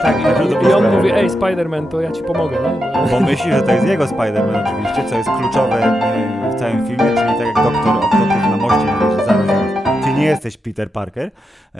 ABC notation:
X:1
M:4/4
L:1/8
Q:"Swing" 1/4=208
K:Bb
V:1 name="Upright piano"
[eg] [ce] [Bd] [Ac] [Gc] [B^c] [Bd] [A=c] | [FB]6 [FB] c | [K:F] d c e f [cfa] f g f | [Bce] [ceg]4- [ceg] [Bce] f |
g f g a [fac'] b [cfa] g | [Acf] [cfa]4- [cfa] z2 | [K:Gm] [Bdg] f a b [^fad'] b [fac'] b | a g a b [^fad'] g [^FAc] d |
e [G=Bd]2 g [=eg_b] a2 g |]
V:2 name="Upright piano" clef=bass
[E,,,E,,]2 [G,B,D]2 [=E,,,=E,,G,B,=E]2 [F,,,F,,F,A,_E]2 | [B,,,B,,]2 [F,B,D]2 [F,,,F,,]2 [F,B,D]2 | [K:F] [F,,,F,,]2 [F,A,C]2 [C,,C,]2 [_G,,,_G,,]2 | [G,,,G,,]2 [G,,,G,,]2 [E,B,C]2 [G,,,G,,]2 |
[F,,,F,,]2 [F,A,C]2 [C,,C,]2 [_A,,,_A,,]2 | [A,,C]2 [B,,D]2 [C,E]2 [A,,C]2 | [K:Gm] [B,,,B,,]2 [F,B,D]2 [D,,D,]2 [^F,CD]2 | [G,,,G,,]2 [G,B,D]2 [D,,D,]2 [^F,A,C]2 |
[G,,,G,,]2 [F,G,=B,]2 [C,,C,]2 [=E,G,C]2 |]